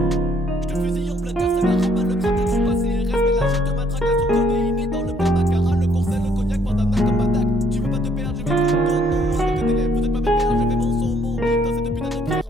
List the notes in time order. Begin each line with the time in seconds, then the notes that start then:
Already playing: C#3 F3 B3 D#4 F4
0.48 D#4
0.73 F3
1.36 F4
1.62 F#3 A#3 D#4 F#4
2.24 G#4
2.52 A#3
3.14 A#4
3.40 C#3 C#5
4.01 A#4
4.29 A#3 G#4
4.92 D#4
5.19 F2 G4
6.07 G2
6.69 G#2
6.96 A#2 F#3 G#3 G#4
7.85 C#3
8.46 D3
8.50 F4
8.73 D#3 C#4
9.39 F#4
9.61 A#3
10.27 G#4
10.50 A#2
11.38 A#3
11.42 A#4
12.01 C#4
12.27 D#3 F#4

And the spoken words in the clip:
Je te fusille en plein c'est de la rabat, le trap, je suis pas CRS, mais là je te matraque, là son codéiné dans le verre baccarat, le courset, le cognac, bandana comme Badak. Tu veux pas te perdre, je vais ton nom avec tes lèvres. Vous êtes pas mes pères, je fais mon son, mon bif dans cette putain de pierre.